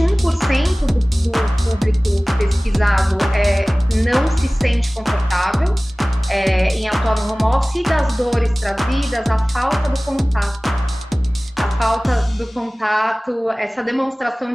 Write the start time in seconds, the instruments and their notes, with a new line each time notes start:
0.08 snare, closed hi-hat
0.19 analog synth bass D#2, closed hi-hat, open hi-hat
0.31 closed hi-hat
0.42 kick, snare, clap, closed hi-hat
0.55 closed hi-hat
0.65 analog synth bass D#2, closed hi-hat, open hi-hat
0.78 analog synth bass D#1
0.89 kick, closed hi-hat
1.01 closed hi-hat
1.12 analog synth bass D#2, open hi-hat
1.25 closed hi-hat
1.35 kick, clap, closed hi-hat
1.48 closed hi-hat
1.58 analog synth bass D#2, open hi-hat
1.71 closed hi-hat
1.82 kick, closed hi-hat
1.94 closed hi-hat
2.05 analog synth bass D#2, open hi-hat
2.18 closed hi-hat
2.28 kick, clap, closed hi-hat
2.41 closed hi-hat
2.51 analog synth bass D#2, open hi-hat
2.64 analog synth bass D#1
2.75 kick, closed hi-hat
2.87 closed hi-hat
2.98 analog synth bass D#2, open hi-hat
3.11 closed hi-hat
3.21 kick, clap, closed hi-hat
3.34 closed hi-hat
3.44 analog synth bass D#2, open hi-hat
3.57 closed hi-hat
3.68 kick, clap, closed hi-hat
3.80 closed hi-hat
3.91 analog synth bass D#2, open hi-hat
4.04 closed hi-hat
4.14 kick, clap, closed hi-hat
4.27 closed hi-hat
4.37 analog synth bass D#2, open hi-hat
4.50 analog synth bass D#1
4.61 kick, closed hi-hat
4.73 closed hi-hat
4.84 open hi-hat
4.97 closed hi-hat
5.07 kick, clap, closed hi-hat
5.20 closed hi-hat
5.30 open hi-hat
5.43 closed hi-hat
5.54 kick, closed hi-hat
5.66 closed hi-hat
5.77 open hi-hat
5.90 closed hi-hat
6.00 kick, clap, closed hi-hat
6.13 closed hi-hat
6.23 open hi-hat
6.47 kick, closed hi-hat
6.59 closed hi-hat
6.70 open hi-hat
6.83 closed hi-hat
6.93 kick, clap, closed hi-hat
7.06 closed hi-hat
7.17 open hi-hat
7.29 closed hi-hat
7.40 kick, closed hi-hat
7.52 closed hi-hat
7.63 open hi-hat
7.76 closed hi-hat
7.86 kick, clap, closed hi-hat
7.99 closed hi-hat
8.09 open hi-hat
8.33 kick, closed hi-hat
8.45 closed hi-hat
8.56 open hi-hat
8.69 closed hi-hat
8.79 kick, clap, closed hi-hat
8.92 closed hi-hat
9.03 open hi-hat
9.15 closed hi-hat
9.26 kick, closed hi-hat
9.38 closed hi-hat
9.49 open hi-hat
9.62 closed hi-hat
9.72 kick, clap, closed hi-hat
9.85 closed hi-hat
9.96 open hi-hat
10.19 kick, closed hi-hat
10.31 closed hi-hat
10.42 open hi-hat
10.55 closed hi-hat
10.65 kick, clap, closed hi-hat
10.78 closed hi-hat
10.89 open hi-hat
11.01 closed hi-hat
11.12 kick, closed hi-hat
11.24 closed hi-hat
11.35 open hi-hat
11.48 closed hi-hat
11.58 kick, clap, closed hi-hat
11.71 closed hi-hat
11.82 open hi-hat
11.94 closed hi-hat
12.05 kick, crash